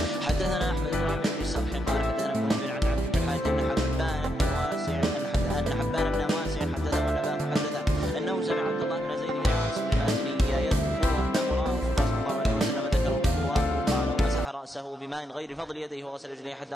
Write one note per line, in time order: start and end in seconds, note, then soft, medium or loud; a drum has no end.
0.00 1.85 D3 medium
0.00 1.85 G3 medium
0.00 1.85 B3 medium
0.00 0.27 D4 medium
0.00 0.27 E4 medium
0.00 6.89 E4 medium
0.00 0.27 G4 medium
0.00 0.27 B4 medium
0.00 0.27 D5 medium
0.14 closed hi-hat soft
0.29 0.53 E1 medium
0.29 0.63 D5 medium
0.29 muted clean electric guitar stroke soft
0.29 kick medium
0.29 closed hi-hat medium
0.45 0.56 G3 medium
0.45 closed hi-hat soft
0.61 0.85 A1 loud
0.61 0.72 A3 medium
0.61 1.56 B4 medium
0.61 closed hi-hat medium
0.61 cowbell medium
0.77 muted clean electric guitar stroke soft
0.77 closed hi-hat medium
0.92 1.16 G1 medium
0.92 1.62 D4 medium
0.92 1.62 E4 medium
0.92 1.62 G4 medium
0.92 1.62 B4 medium
0.92 closed hi-hat medium
1.08 1.19 G3 medium
1.08 closed hi-hat soft
1.24 snare loud
1.24 cowbell medium
1.40 1.52 G1 medium
1.40 closed hi-hat soft
1.55 1.67 B1 medium
1.55 1.67 A3 medium
1.55 closed hi-hat medium
1.71 1.83 A#1 medium
1.71 closed hi-hat medium
1.86 2.11 A1 loud
1.86 4.37 C3 medium
1.86 4.37 G3 medium
1.86 4.37 A3 medium
1.86 1.98 A3 medium
1.86 2.79 C4 medium
1.86 2.80 E4 medium
1.86 2.80 G4 medium
1.86 1.94 G#4 medium
1.86 2.47 E5 loud
1.86 closed hi-hat medium
1.86 cowbell medium
1.94 2.83 A4 medium
2.03 muted clean electric guitar stroke soft
2.03 closed hi-hat soft
2.19 2.30 G3 medium
2.19 closed hi-hat medium
2.35 2.58 A2 loud
2.35 closed hi-hat medium
2.50 2.61 A3 medium
2.50 2.80 D5 medium
2.50 snare loud
2.50 cowbell medium
2.66 closed hi-hat soft
2.82 3.06 A1 medium
2.82 2.93 D5 medium
2.82 muted clean electric guitar stroke soft
2.82 kick medium
2.82 closed hi-hat medium
2.98 3.09 G3 medium
2.98 closed hi-hat soft
3.07 3.16 D5 medium
3.14 3.37 E2 loud
3.14 4.09 C5 medium
3.14 muted clean electric guitar stroke soft
3.14 kick medium
3.14 closed hi-hat medium
3.14 cowbell medium
3.29 closed hi-hat medium
3.44 3.69 D2 medium
3.44 3.56 A3 medium
3.44 4.14 C4 medium
3.44 4.14 E4 medium
3.44 4.15 G4 medium
3.44 4.15 A4 medium
3.44 closed hi-hat medium
3.61 3.72 G3 medium
3.61 closed hi-hat soft
3.77 4.10 C2 loud
3.77 3.88 A3 medium
3.77 snare loud
3.77 cowbell medium
3.93 closed hi-hat soft
4.08 4.32 F1 medium
4.08 muted clean electric guitar stroke soft
4.08 closed hi-hat medium
4.24 4.35 C4 medium
4.24 closed hi-hat medium
4.39 4.64 E1 loud
4.39 9.41 D3 medium
4.39 4.51 E3 medium
4.39 6.90 G3 medium
4.39 6.90 B3 medium
4.39 5.32 D4 medium
4.39 5.33 E4 medium
4.39 5.33 G4 medium
4.39 5.33 B4 medium
4.39 5.04 E5 loud
4.39 kick loud
4.39 closed hi-hat medium
4.39 cowbell medium
4.55 muted clean electric guitar stroke soft
4.55 closed hi-hat soft
4.72 4.83 G3 medium
4.72 closed hi-hat medium
4.87 5.11 E2 medium
4.87 closed hi-hat medium
5.03 5.14 A3 medium
5.03 5.33 D5 loud
5.03 snare loud
5.03 cowbell medium
5.19 closed hi-hat soft
5.34 5.68 E1 loud
5.34 5.67 D5 medium
5.34 muted clean electric guitar stroke soft
5.34 kick medium
5.34 closed hi-hat medium
5.50 5.62 G3 medium
5.50 closed hi-hat soft
5.66 5.90 A1 medium
5.66 5.77 A3 medium
5.66 6.61 B4 medium
5.66 closed hi-hat medium
5.66 cowbell medium
5.82 muted clean electric guitar stroke soft
5.82 closed hi-hat medium
5.97 6.22 G1 medium
5.97 6.67 D4 medium
5.97 6.67 E4 medium
5.97 6.67 G4 medium
5.97 6.67 B4 medium
5.97 closed hi-hat medium
6.14 6.25 G3 medium
6.14 closed hi-hat soft
6.29 snare loud
6.29 cowbell medium
6.45 6.57 G1 medium
6.45 closed hi-hat soft
6.61 6.73 E2 medium
6.61 6.72 D4 medium
6.61 closed hi-hat medium
6.77 6.89 D#2 medium
6.77 closed hi-hat medium
6.92 7.16 D2 loud
6.92 9.43 A3 medium
6.92 9.43 C4 medium
6.92 7.85 D4 medium
6.92 7.03 D4 medium
6.92 7.85 F4 medium
6.92 9.43 F4 medium
6.92 7.85 A4 medium
6.92 7.86 C5 medium
6.92 7.58 E5 loud
6.92 closed hi-hat medium
6.92 cowbell medium
7.08 muted clean electric guitar stroke soft
7.08 closed hi-hat soft
7.24 7.35 G3 medium
7.24 closed hi-hat medium
7.39 7.64 D3 loud
7.39 closed hi-hat medium
7.55 7.67 A3 medium
7.55 8.05 D5 loud
7.55 snare loud
7.55 cowbell medium
7.71 closed hi-hat medium
7.87 8.11 D2 medium
7.87 muted clean electric guitar stroke soft
7.87 kick medium
7.87 closed hi-hat medium
8.03 8.14 G3 medium
8.03 8.20 B4 medium
8.03 closed hi-hat medium
8.19 8.82 A4 medium
8.19 muted clean electric guitar stroke soft
8.50 8.61 A3 medium
8.50 9.20 D4 medium
8.50 9.20 F4 medium
8.50 9.20 A4 medium
8.50 9.20 C5 medium
8.66 8.77 G3 medium
8.82 8.93 A3 medium
8.82 9.47 C5 medium
9.13 muted clean electric guitar stroke soft
9.29 9.40 C4 medium
9.45 9.69 A1 loud
9.45 11.95 G3 medium
9.45 10.38 C4 medium
9.45 9.56 C4 medium
9.45 11.95 C4 medium
9.45 10.38 E4 medium
9.45 11.95 E4 medium
9.45 10.38 G4 medium
9.45 10.38 B4 medium
9.45 10.10 E5 loud
9.45 kick loud
9.45 crash loud
9.45 cowbell medium
9.61 muted clean electric guitar stroke soft
9.76 9.88 G3 medium
9.76 closed hi-hat medium
9.92 10.16 A2 medium
9.92 kick medium
10.08 10.19 A3 medium
10.08 10.42 D5 medium
10.08 snare loud
10.08 closed hi-hat medium
10.08 tambourine medium
10.08 cowbell medium
10.39 10.63 B1 medium
10.39 10.72 C5 medium
10.39 muted clean electric guitar stroke soft
10.39 kick loud
10.39 closed hi-hat medium
10.55 10.67 G3 medium
10.71 10.95 D2 medium
10.71 10.82 A3 medium
10.71 11.36 E5 loud
10.71 kick medium
10.71 closed hi-hat medium
10.71 cowbell medium
10.87 muted clean electric guitar stroke soft
11.02 11.27 C2 loud
11.02 11.72 C4 medium
11.02 11.72 E4 medium
11.02 11.72 G4 medium
11.02 11.73 B5 medium
11.02 kick medium
11.02 closed hi-hat medium
11.18 11.30 G3 medium
11.34 12.00 C5 medium
11.34 snare loud
11.34 closed hi-hat loud
11.34 tambourine medium
11.34 cowbell medium
11.50 11.62 C2 loud
11.66 11.78 B1 medium
11.66 11.77 B3 medium
11.66 open hi-hat medium
11.82 11.94 A#1 loud
11.97 12.21 A1 loud
11.97 14.45 D3 medium
11.97 14.45 A3 medium
11.97 12.90 C4 medium
11.97 14.17 C4 medium
11.97 12.09 D4 medium
11.97 12.90 D4 medium
11.97 14.45 F4 medium
11.97 12.90 F4 medium
11.97 12.91 A4 medium
11.97 12.63 E5 loud
11.97 kick loud
11.97 closed hi-hat loud
11.97 cowbell medium
12.13 muted clean electric guitar stroke soft
12.29 12.40 G3 medium
12.29 closed hi-hat medium
12.45 12.69 A2 loud
12.45 kick medium
12.61 12.72 A3 medium
12.61 12.94 D5 loud
12.61 snare loud
12.61 closed hi-hat medium
12.61 tambourine medium
12.61 cowbell medium
12.92 13.16 A1 medium
12.92 13.26 C5 loud
12.92 muted clean electric guitar stroke soft
12.92 kick medium
12.92 closed hi-hat medium
13.08 13.19 G3 medium
13.24 13.48 E2 loud
13.24 13.89 F5 loud
13.24 muted clean electric guitar stroke soft
13.24 kick medium
13.24 closed hi-hat loud
13.24 cowbell medium
13.55 13.80 D2 medium
13.55 13.67 A3 medium
13.55 14.19 C4 medium
13.55 14.17 D4 medium
13.55 14.17 F4 medium
13.55 14.18 A4 medium
13.55 kick loud
13.55 closed hi-hat medium
13.71 13.83 G3 medium
13.87 14.11 C2 loud
13.87 13.98 A3 medium
13.87 14.45 D5 loud
13.87 snare loud
13.87 closed hi-hat loud
13.87 tambourine medium
13.87 cowbell medium
14.18 14.45 A1 medium
14.18 14.45 B2 medium
14.18 14.45 B3 medium
14.18 14.45 D4 medium
14.18 14.45 F4 medium
14.18 14.45 A4 loud
14.18 muted clean electric guitar stroke soft
14.18 kick loud
14.18 open hi-hat medium
14.35 14.45 B3 medium